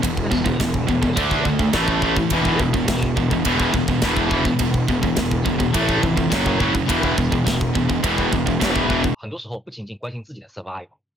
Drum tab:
RD |b---b---b---b---|b---b---b---b---|b---b---b---b---|b---b---b---b---|
SD |----o-------o---|----o-------o---|----o-------o---|----o-------o---|
BD |oooooooooooooooo|oooooooooooooooo|oooooooooooooooo|oooooooooooooooo|